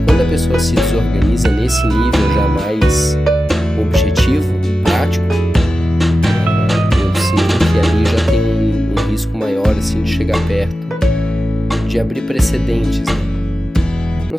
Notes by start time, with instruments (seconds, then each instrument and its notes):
0.08 fingered electric bass E1, steel-string acoustic guitar E2 B2 E3 G#3 B3 E4, five-string banjo G#4 B4, kick, closed hi-hat
0.54 five-string banjo G#4 B4
0.76 fingered electric bass G#1, steel-string acoustic guitar E2 B2 E3 G#3 B3 E4, five-string banjo G#4 C#5, snare, closed hi-hat
1.22 kick
1.44 fingered electric bass B1, steel-string acoustic guitar E3 G#3 B3 E4, pedal steel guitar F#5, kick, closed hi-hat
1.68 pedal steel guitar E5
1.90 steel-string acoustic guitar E3 G#3 B3 E4, pedal steel guitar B4, closed hi-hat
2.12 fingered electric bass C#2, steel-string acoustic guitar E2 B2 E3 G#3 B3 E4, pedal steel guitar B4, snare, closed hi-hat
2.57 steel-string acoustic guitar E3 G#3 B3 E4, closed hi-hat
2.81 fingered electric bass D2, steel-string acoustic guitar D3 A3 D4 F#4, five-string banjo F#4 B4, kick, closed hi-hat
3.26 five-string banjo B4 D5
3.49 fingered electric bass E2, steel-string acoustic guitar D3 A3 D4 F#4, snare, closed hi-hat
3.94 five-string banjo A4 C#5, kick
4.17 fingered electric bass F#2, steel-string acoustic guitar D3 A3 D4 F#4, five-string banjo F#4 B4, kick, closed hi-hat
4.63 steel-string acoustic guitar A3 D4 F#4, closed hi-hat
4.85 fingered electric bass F2, steel-string acoustic guitar D3 A3 D4 F#4, five-string banjo F#4 A4, snare, closed hi-hat
5.30 steel-string acoustic guitar A3 D4 F#4, five-string banjo E4 G#4, closed hi-hat
5.54 steel-string acoustic guitar E2 B2 E3 G#3 B3 E4, fingered electric bass E2, kick, snare
6.00 snare
6.23 steel-string acoustic guitar E2 B2 E3 G#3 B3 E4, fingered electric bass G#2, pedal steel guitar G5, snare
6.47 pedal steel guitar E5
6.69 pedal steel guitar D#5, snare
6.90 fingered electric bass F#2, steel-string acoustic guitar E3 G#3 B3 E4, pedal steel guitar D5, kick, snare
7.14 pedal steel guitar C5, snare
7.36 steel-string acoustic guitar E3 G#3 B3 E4, pedal steel guitar G4, snare
7.48 snare
7.60 steel-string acoustic guitar E2 B2 E3 G#3 B3 E4, fingered electric bass E2, pedal steel guitar G#4, snare
7.83 snare
8.04 steel-string acoustic guitar E3 G#3 B3 E4, snare
8.17 snare
8.28 fingered electric bass A1, steel-string acoustic guitar A2 E3 A3 C#4 E4, five-string banjo C#5, kick, closed hi-hat
8.72 steel-string acoustic guitar A3 C#4 E4
8.97 five-string banjo B4, cross-stick, closed hi-hat
9.41 steel-string acoustic guitar A3 C#4 E4, five-string banjo A4
9.64 fingered electric bass E1, steel-string acoustic guitar A2 E3 A3 C#4 E4, kick, closed hi-hat
10.09 steel-string acoustic guitar A3 C#4 E4, closed hi-hat
10.32 steel-string acoustic guitar E3 A3 C#4 E4, five-string banjo A4, cross-stick, closed hi-hat
10.91 five-string banjo B4
11.01 fingered electric bass A1, steel-string acoustic guitar A2 E3 A3 C#4 E4, five-string banjo C#5, kick, closed hi-hat
11.70 cross-stick, closed hi-hat
12.15 steel-string acoustic guitar A3 C#4 E4
12.39 fingered electric bass G#1, steel-string acoustic guitar E3 A3 C#4 E4, kick, closed hi-hat
12.84 steel-string acoustic guitar A3 C#4 E4, closed hi-hat
13.07 fingered electric bass F#1, steel-string acoustic guitar E3 A3 C#4 E4, cross-stick, closed hi-hat
13.75 fingered electric bass E1, steel-string acoustic guitar E2 B2 E3 G#3 B3 E4, kick, closed hi-hat
14.19 steel-string acoustic guitar E3 G#3 B3 E4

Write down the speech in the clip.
quando a pessoa se desorganiza nesse nível já mais objetivo, prático, é, eu sinto que ali já tem um, um, risco maior assim de chegar perto de abrir precedentes, né? Não